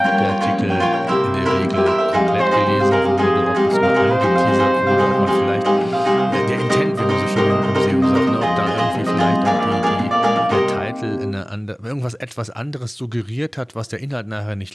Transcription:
<<
  \new Staff \with { instrumentName = "Cavaquinho" } { \time 4/4 \key f \minor \tempo 4 = 115 <f' bes' des'' g''>16 <bes' des'' g''>16 <f' bes' des'' g''>16 <f' bes' des'' g''>16 r16 <bes' des'' g''>16 <f' bes' des'' g''>16 <bes' des'' g''>16 <e' bes' c'' e''>8. <e' bes' c'' e''>16 r16 <bes' c'' e''>16 <e' bes' c'' e''>16 <bes' c'' e''>16 | <ees' aes' c'' f''>16 <aes' c'' f''>16 <ees' aes' c'' f''>16 <ees' aes' c'' f''>16 r16 <aes' c'' f''>16 <ees' aes' c'' f''>16 <aes' c'' f''>16 <ees' aes' c'' f''>8. <ees' aes' c'' f''>16 r16 <aes' c'' f''>16 <ees' aes' c'' f''>16 <aes' c'' f''>16 | <ees' aes' c'' f''>16 <aes' c'' f''>16 <ees' aes' c'' f''>16 <ees' aes' c'' f''>16 r16 <aes' c'' f''>16 <ees' aes' c'' f''>16 <aes' c'' f''>16 <ees' aes' c'' f''>8. <ees' aes' c'' f''>16 r16 <aes' c'' f''>16 <ees' aes' c'' f''>16 <aes' c'' f''>16 | \key c \minor <ees' bes' c'' ees''>8 <ees' bes' c'' ees''>16 <ees' bes' c'' ees''>16 r16 <bes' c'' ees''>16 <ees' bes' c'' ees''>8 <ees' bes' c'' ees''>16 <bes' c'' ees''>16 <ees' bes' c'' ees''>16 <ees' bes' c'' ees''>16 r16 <bes' c'' ees''>16 <ees' bes' c'' ees''>16 <bes' c'' ees''>16 |
<f' aes' c'' ees''>8 <f' aes' c'' ees''>16 <f' aes' c'' ees''>16 r16 <aes' c'' ees''>16 <f' aes' c'' ees''>8 <aes' bes' d'' f''>16 <bes' d'' f''>16 <aes' bes' d'' f''>16 <aes' bes' d'' f''>16 r16 <bes' d'' f''>16 <aes' bes' d'' f''>16 <bes' d'' f''>16 | <ees' bes' c'' ees''>8 r2. r8 | }
  \new Staff \with { instrumentName = "Flugelhorn" } { \time 4/4 \key f \minor g''8 r2. r8 | r8 c''4 bes'8 aes'8 aes'8 bes'8. c''16~ | c''2. r4 | \key c \minor r1 |
r1 | r1 | }
  \new Staff \with { instrumentName = "Nylon-string guitar" } { \time 4/4 \key f \minor << { <f bes des'>8 r16 <f bes des'>8. <f bes des'>8 <bes e' g'>8 r16 <bes e' g'>8 <bes e' g'>8. | <aes ees' g'>8 <aes ees' g'>8 <aes ees' g'>16 <aes ees' g'>8 <aes ees' g'>16 <aes ees' g'>8 r16 <aes ees' g'>8 <aes ees' g'>16 <aes ees' g'>16 r16 | <aes ees' g'>16 r16 <aes ees' g'>8 r16 <aes ees' g'>8 <aes ees' g'>16 <aes ees' g'>8. <aes ees' g'>8. <aes ees' g'>16 r16 | \key c \minor <bes ees' g'>8. <bes ees' g'>8 <bes ees' g'>8. <bes ees' g'>8. <bes ees' g'>8 <bes ees' g'>8. |
<c' ees' aes'>16 <c' ees' aes'>16 <c' ees' aes'>8 <c' ees' aes'>16 <c' ees' aes'>8. <f aes d'>8 r16 <f aes d'>8. <f aes d'>16 r16 | <c bes ees' g'>8 r2. r8 | } \\ { g,4 g,4 c4 g,4 | f4 c4 f4 c4 | f4 c4 f4 c4 | c4 g,4 c4 g,4 |
f4 c4 bes,4 f,4 | r1 | } >> }
  \new Staff \with { instrumentName = "Upright bass" } { \clef bass \time 4/4 \key f \minor g,,4 bes,,4 c,4 e,4 | f,4 c,4 f,4 c,4 | f,4 c,4 f,8 aes,,8 bes,,8 c,8 | \key c \minor c,8 r16 c,16 c8. g,16 c,4 c8. c,16 |
f,8 r16 f,16 f8. c,16 bes,,4 bes,8. b,,16 | c,8 r2. r8 | }
>>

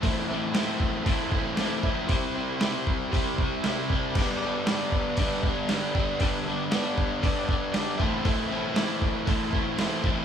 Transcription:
<<
  \new Staff \with { instrumentName = "Transistor combo organ" } { \time 4/4 \key a \minor \tempo 4 = 117 <e' a' c''>8 <e' a' d''>8 <e' a' c''>8 r8 <e' a' c''>8 r8 <e' a' d''>8 r8 | <e' g' c''>8 <e' g' c''>8 <e' g' c''>8 r8 <e' g' c''>8 r8 <e' g' c'' e''>8 a''8 | <d' g' b'>8 <d' g' d''>8 <d' g' b'>8 r8 <d' g' b'>8 r8 <d' g' b'>8 r8 | <d' g' b'>8 <d' g' d''>8 <d' g' b'>8 r8 <d' g' a'>8 r8 <d' g' d''>8 <e' a' c''>8~ |
<e' a' c''>8 <e' a' b'>8 <e' a' d''>8 r8 <e' a' c''>8 r8 <e' a' c''>8 r8 | }
  \new Staff \with { instrumentName = "Overdriven electric guitar" } { \time 4/4 \key a \minor <a, e a c' e'>8 <a c' e'>8 <e a c' e'>4 <a, e a c' e'>8 <a c' e'>8 <e a c' e'>8 <a c' e'>8 | <c g c' e'>8 <g c' e'>8 <c g c' e'>4 <c g c' e'>8 <g c' e'>8 <c g c' e'>8 <g c' e'>8 | <g, d g b d'>8 <g b d'>8 <d g b d'>4 <g, d g b d'>8 <g b d'>8 <d g b d'>8 <g b d'>8 | <g, d g b d'>8 <g b d'>8 <d g b d'>4 <g, d g b d'>8 <g b d'>8 <d g b d'>8 <a, e a c' e'>8 |
<a, e a c' e'>8 <a c' e'>8 <e a c' e'>4 <a, e a c' e'>8 <a c' e'>8 <e a c' e'>8 <a c' e'>8 | }
  \new DrumStaff \with { instrumentName = "Drums" } \drummode { \time 4/4 <hho bd>4 <hho sn>8 bd8 <hho bd>8 bd8 <hho sn>8 bd8 | <hho bd>4 <hho sn>8 bd8 <hho bd>8 bd8 <hho sn>8 bd8 | <cymc bd>4 <hho sn>8 bd8 <hho bd>8 bd8 <hho sn>8 bd8 | <hho bd>4 <hho sn>8 bd8 <hho bd>8 bd8 <hho sn>8 bd8 |
<hho bd>4 <hho sn>8 bd8 <hho bd>8 bd8 <hho sn>8 bd8 | }
>>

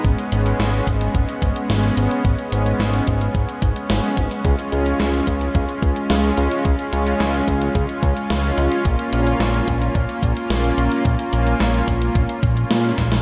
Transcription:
<<
  \new Staff \with { instrumentName = "Supersaw synth" } { \time 4/4 \key gis \dorian \tempo 4 = 109 << { <b cis'>1~ | <b cis'>1 | eis'1~ | eis'1~ |
eis'1~ | eis'1 | } \\ { gis1~ | gis1 | gis1~ | gis1 |
ais1~ | ais1 | } >> }
  \new Staff \with { instrumentName = "Analog synth bass" } { \clef bass \time 4/4 \key gis \dorian gis,,8 gis,,8 gis,,8 gis,,8 gis,,8 gis,,8 gis,,8 gis,,8 | gis,,8 gis,,8 gis,,8 gis,,8 gis,,8 gis,,8 gis,,8 gis,,8 | cis,8 cis,8 cis,8 cis,8 cis,8 cis,8 cis,8 cis,8 | cis,8 cis,8 cis,8 cis,8 cis,8 cis,8 cis,8 cis,8 |
ais,,8 ais,,8 ais,,8 ais,,8 ais,,8 ais,,8 ais,,8 ais,,8 | ais,,8 ais,,8 ais,,8 ais,,8 ais,,8 ais,,8 ais,8 ais,,8 | }
  \new DrumStaff \with { instrumentName = "Drums" } \drummode { \time 4/4 <hh bd>16 hh16 hh16 hh16 <hh sn>16 hh16 <hh bd>16 hh16 <hh bd>16 hh16 <hh bd>16 hh16 <hh sn>16 hh16 hh16 hh16 | <hh bd>16 hh16 hh16 hh16 <hh sn>16 hh16 <hh bd>16 hh16 <hh bd>16 hh16 <hh bd>16 hh16 <hh sn>16 hh16 <hh bd>16 hh16 | <hh bd>16 hh16 hh16 hh16 <hh sn>16 hh16 <hh bd>16 hh16 <hh bd>16 hh16 <hh bd>16 hh16 <hh sn>16 hh16 hh16 hh16 | <hh bd>16 hh16 hh16 hh16 <hh sn>16 hh16 <hh bd>16 hh16 <hh bd>16 hh16 <hh bd>16 hh16 <hh sn>16 hh16 hh16 hh16 |
<hh bd>16 hh16 hh16 hh16 <hh sn>16 hh16 <hh bd>16 hh16 <hh bd>16 hh16 <hh bd>16 hh16 <hh sn>16 hh16 hh16 hh16 | <hh bd>16 hh16 hh16 hh16 <hh sn>16 hh16 <hh bd>16 hh16 <hh bd>16 hh16 <hh bd>16 hh16 <hh sn>16 hh16 <hh bd sn>16 <hh sn>16 | }
>>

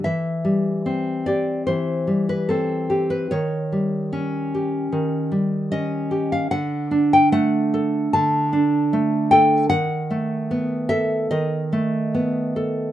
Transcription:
\new Staff \with { instrumentName = "Nylon-string guitar" } { \time 4/4 \key c \lydian \tempo 4 = 74 << { e''4. d''8 c''8. b'16 a'8. b'16 | des''2. ees''8. f''16 | fis''8. g''16 fis''4 a''4. g''8 | fis''4. e''8 dis''4 r4 | } \\ { e8 g8 c'8 g'8 e8 g8 c'8 g'8 | ees8 g8 des'8 g'8 ees8 g8 des'8 g'8 | d8 d'8 a8 a'8 d8 d'8 a8 a'8 | dis8 a8 b8 a'8 dis8 a8 b8 a'8 | } >> }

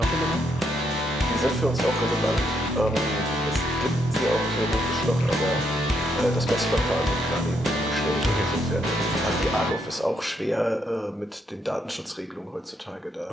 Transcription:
<<
  \new Staff \with { instrumentName = "Distorted electric guitar" } { \clef bass \time 4/4 \key d \lydian \tempo 4 = 102 <e, b, e>8 <e, b,>8 <d a d'>4 <e, b, e>8 <e, b,>8 <a, e a>4 | <e, b, e>8 <e, b,>8 <d a d'>4 <e, b, e>8 <e, b,>8 <a, e a>4 | <e, b, e>8 <e, b,>8 <d a d'>4 <e, b, e>8 <e, b,>8 <a, e a>8 <e, b, e>8 | <e, b, e>8 <e, b,>8 <d a d'>4 <e, b, e>8 <e, b,>8 <a, e a>8 <e, b, e>8 |
<e, b, e>8 r2. r8 | }
  \new Staff \with { instrumentName = "Distorted electric guitar" } { \clef bass \time 4/4 \key d \lydian <e, b, e>8 <e, b,>8 <d a d'>4 <e, b, e>8 <e, b,>8 <a, e a>4 | <e, b, e>8 <e, b,>8 <d a d'>4 <e, b, e>8 <e, b,>8 <a, e a>4 | <e, b, e>8 <e, b,>8 <d a d'>4 <e, b, e>8 <e, b,>8 <a, e a>8 <e, b, e>8 | <e, b, e>8 <e, b,>8 <d a d'>4 <e, b, e>8 <e, b,>8 <a, e a>8 <e, b, e>8 |
<e, b, e>8 r2. r8 | }
  \new Staff \with { instrumentName = "Picked electric bass" } { \clef bass \time 4/4 \key d \lydian e,,8 e,,8 d,4 e,,8 e,,8 a,,4 | e,,8 e,,8 d,4 e,,8 e,,8 a,,4 | e,,8 e,,8 d,4 e,,8 e,,8 a,,8 e,,8 | e,,8 e,,8 d,4 e,,8 e,,8 a,,8 e,,8 |
e,,8 r2. r8 | }
  \new DrumStaff \with { instrumentName = "Drums" } \drummode { \time 4/4 <hho bd>8 hho8 <hho sn>8 hho8 <hho bd>8 hho8 <hho sn>8 hho16 sn16 | <hho bd>8 hho8 <hho sn>8 hho8 <hho bd>8 <hho sn>8 <hho sn>8 hho8 | <hho bd>8 hho8 <hho sn>8 hho8 <hho bd>8 <hho sn>8 <hho sn>8 <hho bd>8 | <hho bd>8 hho8 <hho sn>8 hho8 <hho bd>8 <hho sn>8 sn16 sn16 sn16 sn16 |
<cymc bd>4 r4 r4 r4 | }
>>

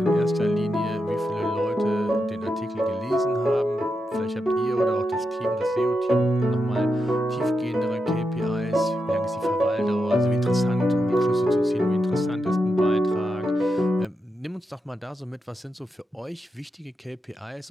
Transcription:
\new Staff \with { instrumentName = "Felt piano" } { \time 3/4 \key a \major \tempo 4 = 90 << { gis'2 a'16 b'8. | cis''8 a'8 a'8 fis'8 gis'8 a'8 | a'8 fis'8 fis'4 a'16 b'8. | cis''8 a'8 a'8 fis'8 a'8 b'8 |
a'8 a'8 cis''4 b'16 cis''8. | d''8 b'8 b'8 fis'8 gis'8 a'8 | a'8 fis'8 fis'4 a'16 b'8. | } \\ { e8 gis8 e'8 b'8 e'8 gis8 | a8 e'8 cis''8 e''8 cis''8 e'8 | a4 cis''8 a''8 cis''8 fis'8 | b,8 a8 dis'8 b'8 dis'8 a8 |
e8 a8 e'8 cis''8 e'8 gis8 | b,8 fis8 d'8 b'8 d'8 fis8 | d8 fis8 d'8 a'8 d'8 fis8 | } >> }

